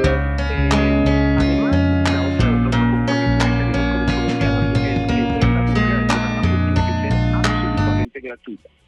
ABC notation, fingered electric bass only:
X:1
M:4/4
L:1/16
Q:"Swing 16ths" 1/4=89
K:Bbdor
V:1 name="Fingered electric bass" clef=bass
D,,3 D,,3 D,,3 z F,,4 B,,,2- | B,,,2 z B,,,3 B,,,3 z A,,,6 | B,,,6 F,,4 B,,,4 G,,,2 |]